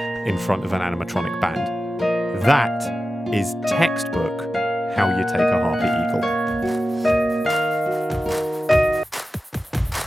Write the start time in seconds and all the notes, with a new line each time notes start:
Already playing: A#2 D#5 F5 A#5
0.28 F3
0.70 C#4
1.13 F3 C#5
1.56 F4 F5
1.99 F3 A#4 D#5
2.41 A#2 F5
2.85 C#4
3.26 F4
3.64 D#5
3.71 C#4 C#5
4.13 A#4
4.54 C#4 F5
4.96 A#2 F#5
5.37 A#3 D#5
5.73 F#5
5.79 C#4 F5
6.21 A#3 C#5
6.62 F#4
7.04 A#3 D#5
7.45 D#3 F5
7.86 F#4
8.26 A#4
8.69 F#4 D#5